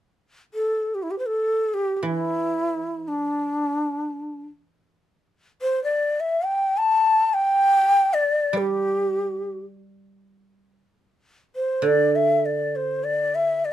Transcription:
0.54 shakuhachi A4
0.95 shakuhachi G4
1.03 shakuhachi E4
1.11 shakuhachi G4
1.19 shakuhachi C5
1.27 shakuhachi A4
1.74 shakuhachi G4
1.97 shakuhachi G4
2.03 guzheng E3, shakuhachi E4
3.08 shakuhachi D4
5.62 shakuhachi C5
5.84 shakuhachi D5
6.20 shakuhachi E5
6.45 shakuhachi G5
6.78 shakuhachi A5
7.34 shakuhachi G5
8.14 shakuhachi D5
8.53 guzheng G3
8.57 shakuhachi G4
11.56 shakuhachi C5
11.82 guzheng D3
11.86 shakuhachi D5
12.16 shakuhachi E5
12.46 shakuhachi D5
12.76 shakuhachi C5
13.04 shakuhachi D5
13.35 shakuhachi E5
13.65 shakuhachi D5

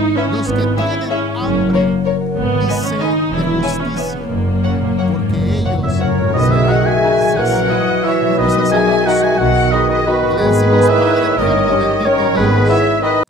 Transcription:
Already playing: harp G#2 G#3 B3 B4, viola section D#4
0.00 harp E4
0.16 viola section C#4, violin section B4 E5, harp B4
0.32 harp E4
0.46 double bass section G#1, cello section G#2, harp G#2, viola section B3
0.62 harp G#3
0.77 harp C#4, viola section E4, violin section G#4 C#5 E5
0.95 harp E4
1.10 viola section C#4, violin section G#4 C#5 E5, harp G#4
1.26 harp E4
1.41 double bass section F#1, cello section F#2, harp F#2, viola section C#4
1.57 harp C#3
1.72 viola section A#3, harp C#4, violin section A#4 C#5
1.89 harp F#4
2.05 harp A#4, violin section A#4 C#5
2.21 harp F#4
2.36 double bass section G#1, harp G#2, cello section G#2, viola section B3
2.52 harp D#3
2.68 harp G#3, violin section B4 D#5 G#5
2.83 viola section C#4
3.00 viola section D#4, violin section B4 D#5 G#5, harp B4
3.16 harp D#4
3.30 double bass section E1, harp E2, cello section E2, viola section E4
3.46 harp E3
3.62 harp G#3, violin section C#5 E5 G#5
3.79 harp C#4, viola section C#4
3.96 viola section B3, harp C#5, violin section C#5 E5 G#5
4.13 harp C#4
4.29 double bass section F#1, harp F#2, cello section F#2, timpani F#2, viola section A#3
4.46 harp C#3
4.52 timpani F#2
4.60 timpani F#2, cello section C#3, harp F#3, violin section C#5
4.64 timpani F#2, violin section F#5
4.76 timpani F#2
4.81 timpani F#2, cello section A#2, harp C#4
4.92 timpani F#2
4.98 cello section F#2, timpani F#2, violin section C#5 F#5, harp C#5
5.15 timpani F#2, cello section G#2, harp C#4
5.22 timpani F#2
5.29 double bass section F#1, timpani F#2, harp F#2, cello section F#2
5.36 timpani F#2
5.43 timpani F#2
5.48 cello section C#2, timpani F#2, harp C#3
5.58 timpani F#2
5.65 cello section D#2, timpani F#2, harp F#3, violin section C#5 F#5
5.74 timpani F#2
5.81 cello section E2, timpani F#2, harp C#4, french horn section E4, flute section C#5, violin section E5, oboe E5
5.88 timpani F#2
5.96 timpani F#2
6.00 cello section F#2, timpani F#2, french horn section C#4, flute section A#4, oboe C#5, harp C#5, violin section C#5 F#5
6.11 timpani F#2
6.16 timpani F#2, cello section G#2, harp B2 C#4
6.21 harp F#3
6.25 timpani F#2, harp D#4
6.29 viola section G#4, harp B4
6.34 double bass section B1, cello section B2, timpani B2, bassoon D#3, french horn section D#4, clarinet F#4, flute section B4, oboe D#5, violin section D#5
6.51 french horn section E4, flute section C#5, oboe E5, violin section E5
6.68 violin section D#4 F#5, french horn section F#4, flute section D#5, oboe F#5
6.86 french horn section G#4, flute section E5, oboe G#5, violin section G#5
7.04 violin section D#4, viola section F#4
7.19 harp A#2
7.24 harp F#3
7.29 harp E4
7.33 harp C#5, flute section C#5, oboe F#5
7.37 double bass section A#1, cello section A#2, bassoon E3, clarinet F#4, french horn section F#4, viola section A#4, violin section F#5
7.70 violin section E4, viola section D#5
8.04 bassoon E3, violin section E4 E5, french horn section E4, clarinet F#4, viola section C#5, flute section C#5, oboe E5
8.20 harp B2
8.25 harp F#3
8.29 harp D#4
8.34 cello section B2, harp B4, viola section B4
8.38 double bass section B1, bassoon D#3, french horn section D#4, clarinet F#4, flute section B4, oboe D#5, violin section D#5
8.71 viola section D#4, violin section D#4 G#5, french horn section G#4, flute section E5, oboe G#5
9.05 bassoon D#3, violin section D#4 F#5, french horn section F#4, viola section F#4, clarinet F#4, flute section D#5, oboe F#5
9.22 french horn section G#4, flute section E5, violin section G#5, oboe G#5
9.38 double bass section B1, cello section B2, bassoon D#3, french horn section F#4, clarinet F#4, flute section D#5, oboe F#5, violin section F#5
9.71 bassoon D#3, french horn section D#4, violin section D#4 D#5, clarinet F#4, viola section G#4, flute section B4, oboe D#5
9.89 french horn section D#4, flute section B4, violin section D#5, oboe D#5
10.06 bassoon D#3, french horn section B3, violin section D#4 B4, flute section F#4, viola section F#4, clarinet F#4, oboe B4
10.21 harp G#2
10.26 harp G#3
10.30 harp D#4
10.35 bassoon D#3, harp B4, oboe B4
10.39 double bass section G#1, cello section G#2, french horn section B3, viola section G#4, flute section G#4, clarinet G#4, violin section B4
10.72 violin section D#4, viola section B4
10.89 french horn section E4, flute section C#5, oboe E5, violin section E5
11.06 violin section D#4
11.21 harp G2
11.25 harp A#3
11.30 harp D#4
11.34 double bass section G1, harp C#5
11.38 cello section G2, bassoon D#3, french horn section D#4, flute section A#4, viola section A#4, clarinet C#5, violin section D#5, oboe D#5
11.71 violin section C#4, viola section G4
12.05 bassoon D#3, french horn section C#4, violin section C#4 C#5, viola section A#4, flute section A#4, clarinet C#5, oboe C#5
12.19 harp G#2
12.23 harp B3
12.32 harp B4, violin section B4, clarinet B4
12.36 double bass section G#1, cello section G#2, bassoon D#3, french horn section B3, flute section G#4, viola section G#4, oboe B4
12.68 violin section B3 E5, french horn section E4, flute section C#5, oboe E5
13.01 bassoon D#3, violin section B3 D#5, french horn section D#4, viola section B4, clarinet B4, flute section B4, oboe D#5

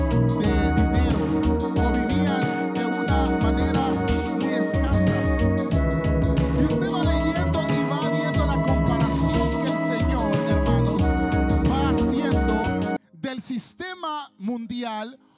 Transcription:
Already playing: tonewheel organ E3 C#4 D#4 B5, flute C#5
0.11 upright bass B1, nylon-string guitar A#3, closed hi-hat
0.29 tambourine
0.41 upright bass D#2, tonewheel organ F#3 C#4, nylon-string guitar G#3, kick, closed hi-hat, tambourine
0.45 tonewheel organ D#4 A#4, flute F#5
0.62 tambourine
0.76 nylon-string guitar G#3, kick, closed hi-hat
0.95 upright bass D#2, kick, tambourine
1.10 snare, closed hi-hat, tambourine
1.27 nylon-string guitar G#2, snare, tambourine
1.43 upright bass D#2, nylon-string guitar A#3, closed hi-hat
1.60 tonewheel organ F#3 C#4 D#4 A#4, tambourine
1.76 nylon-string guitar G#3, flute F#5, kick, closed hi-hat, tambourine
1.94 closed hi-hat, tambourine
2.06 upright bass F#2, tonewheel organ F#3 C#4, nylon-string guitar F#3, closed hi-hat
2.11 tonewheel organ D#4 A#4
2.27 nylon-string guitar G#3, flute F#5, closed hi-hat, tambourine
2.42 nylon-string guitar G#4, snare, closed hi-hat, tambourine
2.59 tambourine
2.75 nylon-string guitar A#3, flute F#5, closed hi-hat
2.92 tambourine
3.06 tonewheel organ F#3 C#4, nylon-string guitar G#3, kick, closed hi-hat, tambourine
3.11 tonewheel organ D#4 A#4
3.25 flute F#5, closed hi-hat, tambourine
3.41 nylon-string guitar G#3, kick, closed hi-hat
3.59 upright bass D#2, tambourine
3.74 snare, closed hi-hat, tambourine
3.92 nylon-string guitar G#2, flute F#5, tambourine
4.08 upright bass D#2, nylon-string guitar A#3, open hi-hat
4.24 tonewheel organ F#3 C#4 D#4 A#4, closed hi-hat, tambourine
4.40 nylon-string guitar G#3, flute D#5, closed hi-hat, tambourine
4.58 tambourine
4.72 tonewheel organ F#3 C#4 D#4 C#5, nylon-string guitar F#3, kick, closed hi-hat
4.88 upright bass F#2, tonewheel organ F#3 C#4, nylon-string guitar G#3
4.92 tonewheel organ D#4 C#5, flute D#5, tambourine
5.06 upright bass G#2, nylon-string guitar G#4, snare, closed hi-hat, tambourine
5.24 kick, tambourine, triangle
5.39 upright bass F#2, nylon-string guitar A#3, closed hi-hat
5.58 tambourine
5.70 upright bass C#2, tonewheel organ E3 C#4, nylon-string guitar G#3, flute E5, kick, closed hi-hat, tambourine
5.74 tonewheel organ D#3 B4
5.90 tambourine
6.04 nylon-string guitar G#3, kick, closed hi-hat
6.22 upright bass C#2, kick, tambourine
6.37 snare, closed hi-hat, tambourine
6.55 nylon-string guitar G#2, snare, tambourine
6.70 upright bass C#2, nylon-string guitar A#3, closed hi-hat
6.87 tonewheel organ E3 C#4 D#4 B5, tambourine
7.03 nylon-string guitar G#3, flute E5, kick, closed hi-hat, tambourine
7.20 closed hi-hat, tambourine
7.34 upright bass E2, tonewheel organ E3 C#4, nylon-string guitar F#3, closed hi-hat
7.39 tonewheel organ D#3 B5
7.53 nylon-string guitar G#3, flute E5, closed hi-hat, tambourine
7.69 nylon-string guitar G#4, snare, closed hi-hat, tambourine
7.88 tambourine
8.02 nylon-string guitar A#3, flute E5, closed hi-hat
8.20 tambourine
8.33 tonewheel organ E3 C#4, nylon-string guitar G#3, kick, closed hi-hat, tambourine
8.38 tonewheel organ D#3 B5
8.52 flute E5, closed hi-hat, tambourine
8.68 nylon-string guitar G#3, kick, closed hi-hat
8.86 upright bass C#2, tambourine
9.00 snare, closed hi-hat, tambourine
9.19 nylon-string guitar G#2, flute E5, tambourine
9.34 upright bass C#2, nylon-string guitar A#3, open hi-hat
9.51 tonewheel organ E3 C#4 D#4 B5, closed hi-hat, tambourine
9.67 nylon-string guitar G#3, flute E5, closed hi-hat, tambourine
9.85 tambourine
9.98 tonewheel organ E3 C#4, nylon-string guitar F#3, kick, closed hi-hat
10.02 tonewheel organ D#4 B5
10.18 nylon-string guitar G#3, flute C#5, tambourine
10.33 nylon-string guitar G#4, snare, closed hi-hat, tambourine
10.51 kick, tambourine, triangle
10.66 upright bass B1, nylon-string guitar A#3, closed hi-hat
10.85 tambourine
10.97 upright bass D#2, tonewheel organ F#3 C#4, nylon-string guitar G#3, kick, closed hi-hat, tambourine
11.01 tonewheel organ D#4 A#4, flute F#5
11.17 tambourine
11.32 nylon-string guitar G#3, kick, closed hi-hat
11.49 upright bass D#2, kick, tambourine
11.65 snare, closed hi-hat, tambourine
11.82 nylon-string guitar G#2, snare, tambourine
11.97 upright bass D#2, nylon-string guitar A#3, closed hi-hat
12.15 tonewheel organ F#3 C#4 D#4 A#4, tambourine
12.31 nylon-string guitar G#3, flute F#5, kick, closed hi-hat, tambourine
12.48 closed hi-hat, tambourine
12.61 tonewheel organ F#3 C#4, nylon-string guitar F#3, closed hi-hat
12.65 upright bass F#2, tonewheel organ D#4 A#4
12.81 nylon-string guitar G#3, flute F#5, closed hi-hat, tambourine

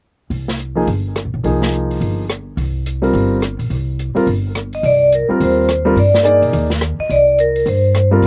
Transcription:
0.30 upright bass C2, open hi-hat
0.48 snare
0.59 closed hi-hat
0.75 grand piano F3 A#3 D#4 G#4
0.87 upright bass G1, open hi-hat
1.16 cross-stick, closed hi-hat
1.25 upright bass A#1
1.34 upright bass B1
1.43 upright bass C2, grand piano F3 A#3 D#4 G#4, open hi-hat
1.62 snare
1.73 closed hi-hat
1.91 open hi-hat
2.01 upright bass G1, open hi-hat
2.30 cross-stick, closed hi-hat
2.57 upright bass C2, open hi-hat
2.86 closed hi-hat
3.02 grand piano G3 C4 F4 A#4, open hi-hat
3.13 upright bass G1, open hi-hat
3.42 cross-stick, closed hi-hat
3.59 upright bass A#1, open hi-hat
3.70 upright bass C2, open hi-hat
3.99 closed hi-hat
4.15 grand piano G3 C4 F4 A#4, muted upright bass stroke, open hi-hat
4.27 upright bass G1, open hi-hat
4.55 cross-stick, closed hi-hat
4.73 vibraphone D#5, open hi-hat
4.83 upright bass C2, vibraphone D5, open hi-hat
5.12 vibraphone A#4, closed hi-hat
5.29 grand piano G3 C4 F4 A#4, muted upright bass stroke
5.40 upright bass D#2, vibraphone C5, open hi-hat
5.69 cross-stick, closed hi-hat
5.85 grand piano G3 C4 F4 A#4
5.96 upright bass G2, vibraphone D5, open hi-hat
6.14 snare
6.23 grand piano A#3 D#4 G#4 D5, closed hi-hat
6.42 upright bass B1, open hi-hat
6.53 upright bass D#2, open hi-hat
6.70 snare
6.81 cross-stick, closed hi-hat
6.99 vibraphone D#5, muted upright bass stroke
7.09 upright bass C2, vibraphone D5, open hi-hat
7.38 vibraphone A#4, closed hi-hat
7.56 open hi-hat
7.66 upright bass G2, vibraphone C5, open hi-hat
7.95 cross-stick, closed hi-hat
8.11 grand piano G3 C4 F4 A#4
8.22 upright bass C2, open hi-hat

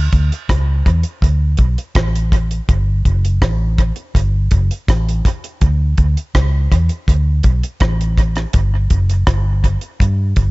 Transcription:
0.12 fingered electric bass D2, kick, closed hi-hat
0.32 closed hi-hat
0.49 fingered electric bass C#2, kick, cross-stick, closed hi-hat
0.86 fingered electric bass E2, kick, closed hi-hat
1.03 closed hi-hat
1.22 fingered electric bass D2, kick, closed hi-hat
1.57 fingered electric bass B1, kick, closed hi-hat
1.78 closed hi-hat
1.95 fingered electric bass A1, kick, cross-stick, closed hi-hat
2.16 closed hi-hat
2.32 kick, closed hi-hat
2.51 closed hi-hat
2.69 fingered electric bass G1, kick, closed hi-hat
3.05 fingered electric bass F#1, kick, closed hi-hat
3.25 closed hi-hat
3.42 fingered electric bass A1, kick, cross-stick, closed hi-hat
3.78 kick, closed hi-hat
3.96 closed hi-hat
4.15 fingered electric bass G1, kick, closed hi-hat
4.51 fingered electric bass F#1, kick, closed hi-hat
4.71 closed hi-hat
4.88 fingered electric bass A1, kick, cross-stick, closed hi-hat
5.09 closed hi-hat
5.25 kick, closed hi-hat
5.44 closed hi-hat
5.61 fingered electric bass D2, kick, closed hi-hat
5.98 fingered electric bass D2, kick, closed hi-hat
6.17 closed hi-hat
6.35 fingered electric bass C#2, kick, cross-stick, closed hi-hat
6.72 fingered electric bass E2, kick, closed hi-hat
6.89 closed hi-hat
7.08 fingered electric bass D2, kick, closed hi-hat
7.43 fingered electric bass B1, kick, closed hi-hat
7.63 closed hi-hat
7.80 fingered electric bass A1, kick, cross-stick, closed hi-hat
8.01 closed hi-hat
8.18 kick, closed hi-hat
8.36 cross-stick, closed hi-hat
8.53 fingered electric bass G1, kick, closed hi-hat
8.90 fingered electric bass F#1, kick, closed hi-hat
9.09 closed hi-hat
9.27 fingered electric bass G1, kick, cross-stick, closed hi-hat
9.64 kick, closed hi-hat
9.81 closed hi-hat
10.00 fingered electric bass G2, kick, closed hi-hat
10.36 fingered electric bass G1, kick, closed hi-hat

